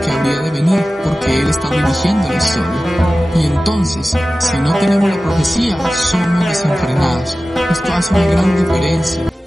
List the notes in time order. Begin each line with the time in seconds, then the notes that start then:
Already playing: E2 B2 E3
0.09 A3, tabla na
0.24 B3
0.43 E3
0.67 tabla tin
0.71 G3
0.98 E4
1.03 E3
1.21 B3
1.26 A3, tabla tin, tabla ge
1.56 E4
1.61 E2
1.71 B3
1.83 C4, tabla na, tabla ge
2.13 E4, tabla te
2.21 B2
2.29 B3
2.41 A3, tabla tin, tabla ge
2.71 E4
2.79 E3
2.84 F3
2.98 E3, tabla tin, tabla ge
3.28 E4
3.37 E3
3.56 tabla na, tabla ge
3.84 tabla ge
3.98 E2
4.13 B3, tabla tin, tabla ge
4.43 A3, tabla na
4.55 B2
4.70 G3, tabla na
5.01 F3
5.13 E3
5.28 E3, tabla tin, tabla ge
5.56 E4
5.72 E3
5.79 C4
5.85 B3, tabla na
6.12 A3
6.29 E2
6.40 G3, tabla tin
6.68 F3, tabla na
6.87 B2
6.96 E3, tabla tin, tabla ge
7.27 E4
7.46 E3
7.56 B3, tabla na
7.84 A3
8.06 E3
8.13 G3, tabla tin, tabla ge
8.42 F3
8.68 B2 E3 E4, tabla tin, tabla ge
8.97 E4
9.26 E4